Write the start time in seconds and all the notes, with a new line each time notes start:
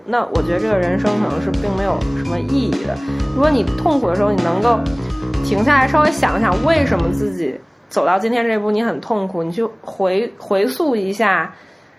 0.35 B1 D#4, kick, closed hi-hat
0.59 closed hi-hat
0.71 B1
0.83 C#4, closed hi-hat
1.06 B2 D#4, snare, closed hi-hat
1.30 D#2 C#4, closed hi-hat
1.54 kick, snare, closed hi-hat
1.65 B1
1.78 D#4, kick, closed hi-hat
1.89 B1
2.01 C#2 C#4, kick, closed hi-hat
2.25 G#1 B3, closed hi-hat
2.48 C#2 C#4, closed hi-hat
2.73 snare, closed hi-hat
2.84 C#2
2.96 C#4, closed hi-hat
3.08 C#2
3.20 D#4, kick, closed hi-hat
3.44 E2 C#4, kick, closed hi-hat
3.67 B1 D#4, kick, closed hi-hat
3.91 closed hi-hat
4.03 B1
4.15 C#4, closed hi-hat
4.38 B2 D#4, snare, closed hi-hat
4.62 D#2 C#4, snare, closed hi-hat
4.86 kick, closed hi-hat
4.98 B1
5.10 D#4, kick, closed hi-hat
5.22 B1
5.34 C#2 C#4, kick, closed hi-hat
5.57 G#1 B3, closed hi-hat
5.81 C#2 C#4, closed hi-hat
6.05 snare, closed hi-hat
6.17 C#2
6.29 C#4, kick, closed hi-hat
6.41 C#2
6.52 D#4, kick, snare
6.64 high tom
6.76 E2 C#4, mid tom
6.87 floor tom
7.00 C#2 C#4, kick